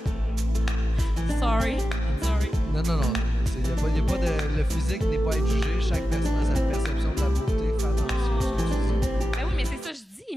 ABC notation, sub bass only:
X:1
M:4/4
L:1/8
Q:"Swing 16ths" 1/4=97
K:Am
V:1 name="Sub bass" clef=bass
A,,,6- A,,, C,, | A,,,2 A,,,4- A,,, B,,, | A,,,6- A,,, C,, | A,,,2 A,,,4- A,,, z |]